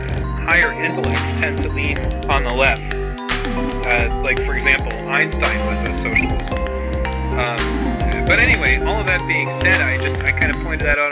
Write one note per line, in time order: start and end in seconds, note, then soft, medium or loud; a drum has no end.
0.00 0.45 A#1 medium
0.00 2.19 C3 medium
0.00 2.19 A#3 medium
0.00 2.19 D#4 medium
0.09 kick loud
0.09 closed hi-hat medium
0.11 kick medium
0.14 kick medium
0.14 closed hi-hat medium
0.16 kick medium
0.16 kick soft
0.16 closed hi-hat soft
0.21 0.33 C6 loud
0.21 kick soft
0.50 0.56 C5 medium
0.50 finger snap medium
0.50 kick medium
0.50 closed hi-hat medium
0.62 0.90 A#4 loud
0.62 0.77 F5 medium
0.62 closed hi-hat medium
0.78 0.89 G4 medium
0.89 1.92 G4 loud
0.89 1.01 C5 medium
1.04 1.92 F2 medium
1.04 finger snap medium
1.04 closed hi-hat soft
1.06 closed hi-hat soft
1.10 closed hi-hat soft
1.12 closed hi-hat soft
1.14 clap loud
1.14 closed hi-hat soft
1.16 1.23 G5 loud
1.16 closed hi-hat medium
1.43 1.54 G4 loud
1.43 finger snap medium
1.58 kick loud
1.58 closed hi-hat medium
1.64 closed hi-hat medium
1.70 1.81 C6 loud
1.84 kick medium
1.84 closed hi-hat soft
1.90 kick medium
1.96 2.13 G1 loud
1.96 2.03 C5 medium
1.96 finger snap medium
1.96 kick medium
2.04 kick loud
2.11 2.20 C2 medium
2.11 2.23 F5 medium
2.11 closed hi-hat medium
2.23 3.13 G1 loud
2.23 4.35 B3 medium
2.23 4.35 G4 medium
2.23 2.37 G4 medium
2.23 closed hi-hat medium
2.30 kick loud
2.38 2.47 B4 medium
2.50 finger snap medium
2.65 2.70 G5 loud
2.65 kick medium
2.65 closed hi-hat medium
2.76 closed hi-hat medium
2.91 3.01 G4 loud
2.91 finger snap medium
3.18 3.27 B5 loud
3.18 closed hi-hat soft
3.30 3.66 D1 medium
3.30 clap loud
3.30 closed hi-hat medium
3.45 3.51 B4 medium
3.45 finger snap medium
3.45 high tom medium
3.57 3.84 B4 medium
3.57 3.71 E5 medium
3.57 high tom soft
3.60 high tom soft
3.64 high tom medium
3.68 4.39 D1 medium
3.68 3.83 G4 medium
3.68 closed hi-hat medium
3.68 high tom medium
3.83 4.36 G4 medium
3.83 3.95 B4 medium
3.83 closed hi-hat medium
3.91 finger snap medium
3.99 kick loud
3.99 closed hi-hat soft
4.10 4.17 G5 loud
4.25 closed hi-hat medium
4.37 4.74 G#1 medium
4.37 6.49 D#3 medium
4.37 6.49 G#3 medium
4.37 6.49 F4 loud
4.37 4.49 G4 loud
4.37 5.40 G#4 loud
4.37 finger snap medium
4.37 kick loud
4.37 closed hi-hat medium
4.64 4.76 C6 loud
4.79 kick medium
4.79 closed hi-hat medium
4.91 4.98 C5 medium
4.91 finger snap soft
4.91 closed hi-hat medium
5.06 5.17 F5 medium
5.18 5.32 G4 medium
5.32 5.99 C2 medium
5.32 5.42 C5 medium
5.32 closed hi-hat soft
5.44 5.69 C5 loud
5.44 finger snap soft
5.44 clap loud
5.52 closed hi-hat medium
5.59 5.65 G5 loud
5.71 6.24 F4 loud
5.86 5.95 C4 medium
5.86 finger snap medium
5.86 kick loud
5.86 closed hi-hat medium
5.98 6.09 G#1 loud
5.98 6.09 C4 medium
5.98 closed hi-hat medium
6.13 6.47 D#1 medium
6.13 6.22 G5 medium
6.13 kick medium
6.13 high tom soft
6.15 closed hi-hat soft
6.15 high tom soft
6.15 high tom medium
6.19 kick medium
6.19 high tom medium
6.21 high tom medium
6.23 6.32 G#4 medium
6.23 6.32 G5 loud
6.23 high tom medium
6.30 kick medium
6.40 6.45 C5 medium
6.40 finger snap soft
6.40 closed hi-hat medium
6.48 7.41 C2 loud
6.48 10.76 C3 medium
6.48 8.64 A#3 medium
6.48 10.76 D#4 loud
6.48 7.05 C5 loud
6.48 6.66 F5 medium
6.48 finger snap soft
6.48 kick loud
6.48 closed hi-hat medium
6.57 finger snap soft
6.67 6.78 G4 medium
6.67 finger snap soft
6.78 6.90 C5 medium
6.93 kick medium
6.93 closed hi-hat soft
7.05 7.33 A#4 medium
7.05 7.12 G5 loud
7.05 finger snap medium
7.13 closed hi-hat medium
7.32 7.43 G4 loud
7.32 7.58 G#4 medium
7.47 closed hi-hat soft
7.59 7.95 A#1 medium
7.59 7.84 G4 medium
7.59 7.70 C6 loud
7.59 finger snap medium
7.59 clap loud
7.59 closed hi-hat medium
7.74 high tom medium
7.82 high tom medium
7.85 8.35 F4 medium
7.85 7.92 C5 medium
7.85 high tom medium
7.90 high tom medium
8.00 9.02 A#1 medium
8.00 8.12 F5 medium
8.00 kick loud
8.00 closed hi-hat medium
8.12 8.27 G4 medium
8.12 finger snap soft
8.12 closed hi-hat medium
8.27 8.36 C5 medium
8.27 kick loud
8.27 closed hi-hat soft
8.39 kick medium
8.43 kick medium
8.46 kick medium
8.50 8.60 G5 loud
8.50 finger snap medium
8.50 kick loud
8.66 10.78 C4 medium
8.66 8.92 G4 medium
8.66 kick loud
8.66 closed hi-hat medium
8.81 8.90 G4 loud
8.93 9.20 G#4 loud
9.08 9.17 C6 loud
9.08 finger snap medium
9.08 kick medium
9.08 closed hi-hat medium
9.19 9.46 A#4 loud
9.19 closed hi-hat medium
9.35 9.40 C5 medium
9.46 10.01 C5 loud
9.46 9.61 F5 medium
9.61 10.49 F2 medium
9.61 9.72 G4 medium
9.61 finger snap medium
9.61 closed hi-hat soft
9.73 9.85 C5 medium
9.73 clap loud
9.73 closed hi-hat medium
10.00 10.50 G4 medium
10.00 10.07 G5 loud
10.00 finger snap soft
10.07 finger snap soft
10.15 finger snap medium
10.15 kick loud
10.15 closed hi-hat medium
10.21 finger snap medium
10.27 10.38 G4 loud
10.27 closed hi-hat medium
10.42 kick loud
10.42 closed hi-hat soft
10.42 high tom medium
10.44 high tom medium
10.49 10.70 G1 loud
10.49 10.65 C6 loud
10.49 finger snap medium
10.49 high tom medium
10.68 10.77 C2 medium
10.80 10.94 G1 loud
10.80 10.94 B3 medium
10.80 10.94 G4 medium
10.80 10.87 B4 medium
10.80 kick loud
10.80 closed hi-hat medium